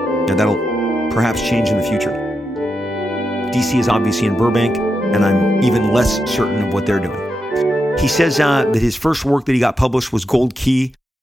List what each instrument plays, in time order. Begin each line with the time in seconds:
0.06 bassoon E2, clarinet C4, french horn C5, oboe C5, flute A5
0.27 french horn B4
0.48 french horn A4
0.58 french horn G4
0.67 bassoon D#2, clarinet A#3, french horn F4, flute G5
0.89 french horn D#4
1.10 french horn G4
1.22 french horn F4
1.29 bassoon D2, clarinet B3, french horn D4, oboe B4, flute G5
1.91 bassoon D2, clarinet F#4, oboe A4, flute F#5
2.12 clarinet E4
2.33 clarinet D4
2.46 clarinet C4
2.54 bassoon G2, clarinet D4, french horn A4, oboe B4, flute G5
2.76 french horn G4
2.97 french horn F#4
3.08 french horn E4
3.17 clarinet B3, french horn D4
3.38 french horn F#4
3.58 french horn E4
3.69 french horn D4
3.78 bassoon F2, french horn F4, oboe D5, flute A5
3.98 french horn F4
4.19 french horn G4
4.30 french horn E4
4.39 clarinet A3, french horn F4, oboe D5, flute G5
4.59 french horn G4
4.80 french horn A4
4.92 french horn B4
5.00 bassoon E2, clarinet G3, french horn C5, oboe C5, flute G5
5.20 french horn B4
5.42 french horn A4
5.53 french horn G4
5.62 bassoon D2, clarinet A3, french horn F#4, oboe C5, flute A5
5.83 french horn D4
6.05 french horn E4
6.16 french horn F#4
6.25 bassoon G2, clarinet B3, french horn G4, oboe B4, flute G5
6.88 clarinet G4, oboe E5, flute G5
7.09 clarinet A4, oboe D5, flute A5
7.30 clarinet B4, oboe C5, flute B5
7.41 clarinet G4, oboe B4, flute G5
7.50 bassoon D3, french horn A3, clarinet F#4, flute F#5, oboe A5
7.69 clarinet A4, oboe A5, flute A5
7.90 clarinet B4, oboe A5, flute B5
8.11 bassoon C#3, clarinet A4, oboe G5, flute A5
8.33 clarinet G4, oboe G5, flute G5
8.54 clarinet A4, oboe G5, flute A5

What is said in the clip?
Now, that'll perhaps change in the future. DC is obviously in Burbank, and I'm even less certain of what they're doing. He says uh, that his first work that he got published was Gold Key,